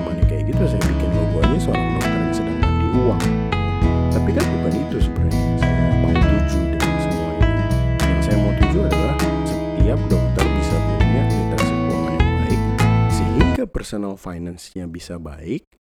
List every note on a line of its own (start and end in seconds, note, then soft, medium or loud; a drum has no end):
0.00 0.19 C#2 medium
0.00 0.49 D#4 medium
0.00 0.10 E4 medium
0.10 0.52 G#3 soft
0.10 0.53 D#4 soft
0.22 0.47 G#1 medium
0.22 kick loud
0.52 0.77 B1 medium
0.52 0.82 E3 medium
0.52 0.82 G#3 medium
0.52 0.83 D#4 medium
0.52 0.83 E4 medium
0.83 1.07 C#2 medium
0.83 1.12 C#3 medium
0.83 1.11 E3 medium
0.83 1.12 G#3 medium
0.83 1.13 D#4 medium
0.83 1.13 E4 medium
0.83 clap loud
1.12 1.37 G#1 loud
1.12 1.29 E3 medium
1.12 1.29 G#3 medium
1.12 1.29 D#4 medium
1.12 1.28 E4 medium
1.29 1.43 G#3 soft
1.29 1.43 D#4 soft
1.29 1.42 E4 soft
1.42 2.58 A1 loud
1.42 1.89 A2 medium
1.42 1.89 E3 medium
1.42 1.89 A3 medium
1.42 1.89 B3 medium
1.42 1.52 E4 medium
1.42 1.88 E4 medium
1.42 kick loud
1.75 2.04 F#4 medium
1.89 2.02 A3 soft
1.89 2.02 B3 soft
1.89 2.02 E4 soft
2.02 2.32 A2 medium
2.02 2.31 E3 medium
2.02 2.33 A3 medium
2.02 2.33 B3 medium
2.02 2.33 E4 medium
2.02 2.65 E4 medium
2.02 clap loud
2.32 2.49 E3 medium
2.32 2.49 A3 medium
2.32 2.49 B3 medium
2.32 2.47 E4 medium
2.49 2.92 A3 soft
2.49 2.93 B3 soft
2.49 2.92 E4 medium
2.62 2.86 E1 medium
2.62 3.52 A4 loud
2.62 kick loud
2.92 3.17 G#1 medium
2.92 3.21 E3 medium
2.92 3.22 A3 medium
2.92 3.22 B3 medium
2.92 3.23 E4 medium
3.21 3.47 A1 medium
3.21 3.52 A2 medium
3.21 3.51 E3 medium
3.21 3.51 A3 medium
3.21 3.53 B3 medium
3.21 3.53 E4 medium
3.21 clap medium
3.52 3.77 F#1 medium
3.52 3.68 E3 medium
3.52 3.68 A3 medium
3.52 3.68 B3 medium
3.52 3.67 E4 medium
3.52 5.57 G#4 medium
3.68 3.83 A3 soft
3.68 3.82 B3 soft
3.68 3.82 E4 medium
3.81 4.97 E1 medium
3.81 4.28 E2 medium
3.81 4.28 B2 medium
3.81 4.29 E3 medium
3.81 4.29 G#3 medium
3.81 4.28 B3 medium
3.81 4.27 E4 medium
3.81 kick loud
4.11 tambourine medium
4.28 4.41 E3 soft
4.28 4.42 G#3 medium
4.28 4.42 B3 medium
4.28 4.42 E4 medium
4.41 4.72 E2 medium
4.41 4.72 B2 medium
4.41 4.70 E3 loud
4.41 4.71 G#3 medium
4.41 4.72 B3 loud
4.41 4.72 E4 medium
4.41 clap loud
4.71 4.88 E3 medium
4.71 4.88 G#3 medium
4.71 4.88 B3 medium
4.71 4.88 E4 medium
4.71 tambourine medium
4.89 5.30 E3 soft
4.89 5.31 G#3 medium
4.89 5.31 B3 medium
4.89 5.32 E4 medium
5.01 kick loud
5.17 5.29 E1 medium
5.31 5.44 G#1 loud
5.31 5.61 E3 medium
5.31 5.61 G#3 medium
5.31 5.62 B3 medium
5.31 5.62 E4 medium
5.31 tambourine medium
5.47 5.58 A1 medium
5.60 5.85 B1 loud
5.60 5.91 E2 medium
5.60 5.92 B2 medium
5.60 5.90 E3 medium
5.60 5.90 G#3 medium
5.60 5.91 B3 medium
5.60 6.12 E4 medium
5.60 5.92 E4 medium
5.60 snare medium
5.78 high tom medium
5.91 6.04 B1 loud
5.91 6.07 E3 medium
5.91 6.08 G#3 medium
5.91 6.07 B3 medium
5.91 6.06 E4 medium
5.91 mid tom medium
6.07 6.21 E3 medium
6.07 6.21 G#3 soft
6.07 6.21 B3 medium
6.07 6.21 E4 medium
6.07 floor tom medium
6.16 6.21 F#4 medium
6.21 7.37 C#2 medium
6.21 6.38 C#3 medium
6.21 6.38 E3 medium
6.21 6.38 G#3 medium
6.21 6.38 D#4 medium
6.21 6.83 E4 medium
6.21 6.36 E4 loud
6.21 kick loud
6.38 6.51 G#3 soft
6.38 6.52 D#4 soft
6.38 6.51 E4 soft
6.51 6.80 E3 medium
6.51 6.81 G#3 medium
6.51 6.82 E4 medium
6.51 tambourine medium
6.81 7.11 C#3 medium
6.81 7.10 E3 medium
6.81 7.10 G#3 medium
6.81 7.11 D#4 medium
6.81 7.12 E4 medium
6.81 7.43 G#4 loud
6.81 clap loud
7.11 7.57 E3 medium
7.11 7.58 G#3 medium
7.11 7.57 D#4 medium
7.11 7.55 E4 medium
7.11 tambourine medium
7.41 7.65 G#1 loud
7.41 8.01 E4 loud
7.41 kick loud
7.57 7.69 G#3 medium
7.57 7.71 D#4 medium
7.57 7.70 E4 medium
7.70 7.95 B1 medium
7.70 7.99 E3 medium
7.70 8.00 G#3 medium
7.70 8.01 E4 medium
7.70 tambourine medium
8.00 8.25 C#2 medium
8.00 8.30 C#3 medium
8.00 8.29 E3 medium
8.00 8.30 G#3 medium
8.00 8.31 E4 medium
8.00 8.63 E4 medium
8.00 clap loud
8.30 8.55 B1 medium
8.30 8.47 E3 medium
8.30 8.47 G#3 medium
8.30 8.47 D#4 medium
8.30 8.46 E4 medium
8.30 tambourine medium
8.47 8.61 G#3 soft
8.47 8.61 D#4 medium
8.47 8.60 E4 medium
8.61 9.76 C#2 loud
8.61 8.91 C#3 medium
8.61 8.89 E3 medium
8.61 8.90 G#3 medium
8.61 8.91 D#4 loud
8.61 8.91 E4 medium
8.61 8.71 F#4 loud
8.61 kick loud
8.90 9.20 E3 medium
8.90 9.20 G#3 medium
8.90 9.21 D#4 medium
8.90 9.21 E4 medium
8.90 10.07 G#4 medium
8.90 tambourine medium
9.20 9.50 C#3 medium
9.20 9.49 E3 medium
9.20 9.50 G#3 medium
9.20 9.51 D#4 medium
9.20 9.51 E4 medium
9.20 clap loud
9.51 9.97 E3 medium
9.51 9.97 G#3 medium
9.51 9.97 D#4 medium
9.51 9.95 E4 medium
9.51 tambourine medium
9.80 10.05 G#1 medium
9.80 kick loud
9.97 10.10 G#3 medium
9.97 10.11 D#4 medium
9.97 10.10 E4 medium
10.10 10.35 B1 medium
10.10 10.27 E3 medium
10.10 10.27 G#3 medium
10.10 10.27 D#4 medium
10.10 10.25 E4 medium
10.10 tambourine medium
10.27 10.41 G#3 soft
10.27 10.41 D#4 soft
10.27 10.40 E4 medium
10.39 10.64 C#2 medium
10.39 10.70 C#3 medium
10.39 10.69 E3 medium
10.39 10.70 G#3 medium
10.39 10.71 D#4 medium
10.39 10.71 E4 medium
10.39 11.00 G#4 medium
10.39 clap loud
10.70 10.95 G#1 loud
10.70 10.87 E3 medium
10.70 10.87 G#3 medium
10.70 10.87 D#4 medium
10.70 10.86 E4 medium
10.70 tambourine medium
10.87 11.01 G#3 soft
10.87 11.01 D#4 medium
10.87 11.00 E4 medium
11.00 12.16 A1 loud
11.00 11.30 A2 medium
11.00 11.29 E3 medium
11.00 11.30 A3 loud
11.00 11.31 B3 medium
11.00 11.31 E4 medium
11.00 11.60 A4 loud
11.00 kick loud
11.30 11.60 E3 medium
11.30 11.60 A3 medium
11.30 11.60 B3 medium
11.30 11.61 E4 medium
11.30 tambourine medium
11.59 11.90 A2 medium
11.59 11.89 E3 medium
11.59 11.90 A3 medium
11.59 11.91 B3 loud
11.59 11.91 E4 loud
11.59 12.20 C#5 loud
11.59 clap loud
11.90 12.36 E3 medium
11.90 12.37 A3 medium
11.90 12.37 B3 medium
11.90 12.36 E4 medium
11.90 tambourine medium
12.20 12.44 E1 medium
12.20 12.76 A4 loud
12.20 kick loud
12.37 12.50 A3 medium
12.37 12.51 B3 medium
12.37 12.50 E4 medium
12.50 12.74 G#1 loud
12.50 12.66 E3 medium
12.50 12.67 A3 medium
12.50 12.67 B3 medium
12.50 12.65 E4 medium
12.50 tambourine medium
12.66 12.80 A3 soft
12.66 12.80 B3 soft
12.66 12.80 E4 medium
12.79 13.04 A1 loud
12.79 13.10 A2 medium
12.79 13.08 E3 medium
12.79 13.09 A3 medium
12.79 13.10 B3 medium
12.79 13.10 E4 medium
12.79 13.40 A4 medium
12.79 clap loud
13.09 13.34 F#1 medium
13.09 13.26 E3 medium
13.09 13.26 A3 medium
13.09 13.26 B3 medium
13.09 13.25 E4 medium
13.09 tambourine medium
13.26 13.40 A3 medium
13.26 13.39 B3 soft
13.26 13.40 E4 medium
13.39 13.56 E1 medium
13.39 13.56 E2 medium
13.39 13.56 B2 medium
13.39 13.56 E3 medium
13.39 13.56 G#3 medium
13.39 13.56 B3 medium
13.39 13.55 E4 loud
13.39 13.56 B4 loud
13.39 kick loud